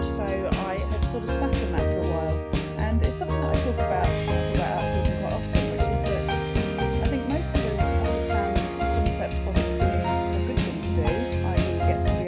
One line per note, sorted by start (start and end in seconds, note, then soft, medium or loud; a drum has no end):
0.00 0.49 C#2 loud
0.00 0.28 C#3 medium
0.00 0.48 C#3 medium
0.00 0.28 F3 medium
0.00 0.29 A#3 medium
0.00 0.57 A#3 medium
0.00 0.27 C#4 medium
0.00 0.57 C#4 medium
0.00 0.25 F4 medium
0.00 0.57 F4 medium
0.00 0.58 C#5 medium
0.00 1.79 F5 medium
0.00 closed hi-hat medium
0.26 0.51 A#3 soft
0.26 0.52 C#4 soft
0.26 0.52 F4 medium
0.26 closed hi-hat medium
0.51 0.77 F3 medium
0.51 0.77 A#3 medium
0.51 0.77 C#4 medium
0.51 0.75 F4 medium
0.51 kick medium
0.51 snare loud
0.51 closed hi-hat medium
0.76 1.08 C#2 medium
0.76 1.01 A#3 soft
0.76 1.02 C#4 soft
0.76 1.02 F4 medium
0.76 closed hi-hat medium
0.90 snare soft
0.90 floor tom medium
1.01 1.52 C#3 medium
1.01 1.50 F3 medium
1.01 1.52 A#3 medium
1.01 1.52 C#4 medium
1.01 1.53 F4 medium
1.01 kick loud
1.01 closed hi-hat medium
1.27 1.48 C#2 medium
1.27 1.65 A#3 medium
1.27 1.65 C#4 medium
1.27 1.65 F4 medium
1.27 1.66 C5 medium
1.27 closed hi-hat medium
1.41 closed hi-hat soft
1.51 1.73 C#2 medium
1.51 1.77 F3 medium
1.51 1.78 A#3 medium
1.51 1.78 C#4 medium
1.51 1.76 F4 medium
1.51 kick loud
1.51 snare loud
1.51 closed hi-hat medium
1.76 2.50 D#2 medium
1.76 2.49 D#3 medium
1.76 2.58 A#3 medium
1.76 2.01 A#3 soft
1.76 2.58 D#4 medium
1.76 2.02 D#4 soft
1.76 2.02 G4 soft
1.76 2.59 G4 medium
1.76 2.59 D#5 medium
1.76 kick medium
1.76 closed hi-hat medium
1.76 floor tom medium
1.90 floor tom medium
2.01 2.27 D#3 medium
2.01 2.28 A#3 medium
2.01 2.28 D#4 medium
2.01 2.25 G4 medium
2.01 closed hi-hat medium
2.27 2.52 A#3 soft
2.27 2.53 D#4 soft
2.27 2.53 G4 medium
2.27 closed hi-hat medium
2.27 floor tom medium
2.52 2.78 D#3 medium
2.52 2.78 A#3 medium
2.52 2.78 D#4 medium
2.52 2.76 G4 medium
2.52 kick medium
2.52 snare loud
2.52 closed hi-hat medium
2.66 closed hi-hat medium
2.77 3.09 D#2 medium
2.77 3.02 A#3 soft
2.77 3.03 D#4 soft
2.77 3.03 G4 medium
2.77 closed hi-hat medium
2.91 floor tom medium
3.02 3.53 D#3 medium
3.02 3.53 A#3 medium
3.02 3.55 D#4 loud
3.02 3.54 G4 medium
3.02 kick loud
3.02 closed hi-hat medium
3.28 3.49 D#2 medium
3.28 3.66 A#3 medium
3.28 3.66 D#4 medium
3.28 3.54 G4 medium
3.28 3.67 C#5 medium
3.28 closed hi-hat medium
3.42 closed hi-hat soft
3.53 3.75 D#2 medium
3.53 3.79 D#3 medium
3.53 3.79 A#3 medium
3.53 3.79 D#4 medium
3.53 3.78 G4 medium
3.53 3.77 G4 medium
3.53 3.78 D#5 medium
3.53 kick loud
3.53 snare loud
3.53 closed hi-hat medium
3.78 4.00 D#2 medium
3.78 3.97 A#3 medium
3.78 4.05 A#3 soft
3.78 3.98 D#4 medium
3.78 4.04 D#4 soft
3.78 4.04 G4 medium
3.78 3.98 G4 medium
3.78 4.03 G#4 medium
3.78 3.98 D#5 medium
3.78 4.04 F5 medium
3.78 closed hi-hat medium
3.78 floor tom medium
3.92 floor tom medium
4.03 4.64 G#1 loud
4.03 4.54 G#2 medium
4.03 6.04 D#3 medium
4.03 4.52 G#3 medium
4.03 4.54 C4 medium
4.03 4.55 D#4 medium
4.03 4.28 G#4 medium
4.03 4.55 G#4 medium
4.03 4.27 D#5 medium
4.03 kick loud
4.03 crash loud
4.28 4.62 G#3 medium
4.28 4.63 C4 soft
4.28 4.63 D#4 medium
4.28 4.76 C5 medium
4.28 4.76 G#5 loud
4.28 floor tom medium
4.28 ride medium
4.53 4.79 G#3 medium
4.53 4.80 C4 medium
4.53 4.78 D#4 medium
4.53 4.77 G#4 medium
4.53 kick loud
4.53 snare loud
4.53 ride medium
4.68 ride soft
4.77 5.11 G#1 medium
4.77 5.04 C4 medium
4.77 5.05 D#4 medium
4.77 5.04 G#4 medium
4.77 5.51 C5 medium
4.77 5.56 G#5 loud
4.77 ride medium
4.82 5.02 G#3 soft
4.93 snare soft
4.93 floor tom medium
5.04 5.52 G#3 medium
5.04 5.55 C4 medium
5.04 5.56 D#4 medium
5.04 5.56 G#4 medium
5.04 kick loud
5.04 ride medium
5.30 5.50 G#1 loud
5.30 ride medium
5.43 ride soft
5.53 5.76 G#1 loud
5.53 5.79 G#3 medium
5.53 5.80 C4 medium
5.53 5.80 D#4 medium
5.53 5.79 G#4 medium
5.53 5.80 D#5 medium
5.53 kick loud
5.53 snare loud
5.53 ride medium
5.78 6.52 C2 loud
5.78 6.04 A#3 soft
5.78 6.05 C4 medium
5.78 6.05 G4 medium
5.78 6.04 A#4 medium
5.78 6.05 F5 medium
5.78 kick loud
5.78 floor tom medium
5.78 ride medium
5.93 floor tom medium
6.04 6.55 C3 medium
6.04 6.53 D#3 medium
6.04 6.55 A#3 medium
6.04 6.55 C4 medium
6.04 6.12 G4 medium
6.04 6.56 G4 medium
6.04 6.09 D#5 medium
6.04 ride medium
6.28 6.78 A#4 medium
6.28 6.77 G5 loud
6.28 floor tom medium
6.28 ride medium
6.54 6.80 D#3 medium
6.54 6.89 G3 medium
6.54 6.80 A#3 medium
6.54 6.89 A#3 medium
6.54 6.80 C4 medium
6.54 6.89 D#4 medium
6.54 6.78 G4 medium
6.54 kick loud
6.54 snare loud
6.54 ride medium
6.68 ride soft
6.78 7.11 C2 loud
6.78 7.06 C4 medium
6.78 7.05 G4 medium
6.78 7.52 A#4 medium
6.78 7.51 G5 loud
6.78 ride medium
6.83 7.05 A#3 soft
6.93 snare soft
6.93 floor tom medium
7.05 7.54 D#3 medium
7.05 7.56 A#3 medium
7.05 7.56 C4 medium
7.05 7.57 G4 medium
7.05 kick loud
7.05 ride medium
7.30 7.51 C2 loud
7.30 ride medium
7.54 7.76 C2 loud
7.54 7.80 D#3 medium
7.54 7.81 A#3 medium
7.54 7.82 C4 medium
7.54 7.80 G4 medium
7.54 7.81 D#5 medium
7.54 kick loud
7.54 snare loud
7.54 ride medium
7.58 7.80 G4 medium
7.78 8.53 C#2 loud
7.78 8.55 F3 medium
7.78 8.55 A#3 medium
7.78 8.55 C#4 medium
7.78 8.06 C#4 medium
7.78 8.06 F4 medium
7.78 8.04 A#4 medium
7.78 8.06 F5 loud
7.78 kick loud
7.78 floor tom medium
7.78 crash medium
7.83 8.05 A#3 soft
7.93 floor tom medium
8.04 8.56 C#3 medium
8.04 8.55 F3 medium
8.04 8.56 A#3 medium
8.04 8.57 C#4 medium
8.04 8.58 F4 medium
8.04 8.30 A#4 medium
8.04 8.31 D#5 medium
8.04 ride medium
8.29 8.78 G#4 medium
8.29 8.78 F5 loud
8.29 floor tom medium
8.29 ride medium
8.55 8.81 F3 medium
8.55 8.79 F3 soft
8.55 8.79 A#3 soft
8.55 8.82 A#3 medium
8.55 8.79 C#4 medium
8.55 8.81 C#4 medium
8.55 8.79 F4 medium
8.55 kick loud
8.55 snare loud
8.55 ride medium
8.79 9.12 C#2 medium
8.79 9.07 C#4 medium
8.79 9.06 F4 medium
8.79 9.53 G#4 medium
8.79 9.52 F5 loud
8.79 ride medium
8.84 9.06 A#3 soft
8.93 snare soft
8.93 floor tom medium
9.06 9.55 F3 medium
9.06 9.56 A#3 medium
9.06 9.57 C#4 medium
9.06 9.59 F4 medium
9.06 kick loud
9.06 ride medium
9.31 9.52 C#2 loud
9.31 ride medium
9.55 9.77 C#2 loud
9.55 9.81 F3 medium
9.55 9.82 A#3 medium
9.55 9.82 C#4 medium
9.55 9.81 A#4 medium
9.55 9.82 D#5 medium
9.55 kick loud
9.55 snare loud
9.55 ride medium
9.59 9.80 F4 medium
9.80 10.54 F1 medium
9.80 10.53 F3 medium
9.80 10.53 G#3 medium
9.80 10.07 G#3 soft
9.80 10.07 C4 medium
9.80 10.54 C4 medium
9.80 10.06 F4 medium
9.80 10.06 G#4 medium
9.80 10.06 F5 medium
9.80 kick loud
9.80 floor tom medium
9.80 crash medium
9.84 10.06 F3 soft
9.94 floor tom medium
10.04 10.57 F2 medium
10.04 10.57 C3 medium
10.04 10.55 F3 medium
10.04 10.58 G#3 medium
10.04 11.04 F5 medium
10.04 11.09 A#5 loud
10.04 ride medium
10.08 10.59 C4 medium
10.08 10.58 F4 medium
10.32 floor tom medium
10.32 ride medium
10.57 10.82 F3 medium
10.57 10.83 G#3 medium
10.57 10.82 C4 medium
10.57 10.80 F4 medium
10.57 kick loud
10.57 snare loud
10.57 ride medium
10.81 11.13 F1 loud
10.81 11.05 F3 medium
10.81 11.06 G#3 soft
10.81 11.08 C4 medium
10.81 11.07 F4 medium
10.81 ride medium
10.95 floor tom medium
11.05 11.55 F3 medium
11.05 11.58 G#3 medium
11.05 11.59 C4 medium
11.05 11.54 C5 medium
11.05 11.58 G#5 loud
11.05 kick loud
11.05 ride medium
11.10 11.59 F4 medium
11.32 11.53 F1 loud
11.32 ride medium
11.55 11.78 F1 loud
11.55 11.82 F3 medium
11.55 11.83 G#3 medium
11.55 11.81 G#4 medium
11.55 11.82 D#5 medium
11.55 kick loud
11.55 snare loud
11.55 ride medium
11.59 11.82 C4 medium
11.59 11.80 F4 medium
11.80 12.03 F1 loud
11.80 12.07 C4 medium
11.80 12.07 F4 medium
11.80 12.06 G#4 medium
11.80 12.07 F5 medium
11.80 floor tom medium
11.80 ride soft
11.84 12.08 F3 soft
11.84 12.07 G#3 soft
11.95 floor tom medium
12.05 12.27 G#1 loud
12.05 12.27 G#2 medium
12.05 12.27 D#3 medium
12.05 12.27 G#3 medium
12.05 12.27 C4 medium
12.05 12.27 D#4 medium
12.05 12.27 G#4 medium
12.05 12.27 D#5 medium
12.05 kick loud
12.05 ride medium
12.09 12.27 G#4 medium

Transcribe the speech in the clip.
so I had sort of sat on that for a while. And it's something that I talk about when I talk about outsourcing quite often, which is that I think most of us understand the concept of it being a good thing to do, i.e., get somebody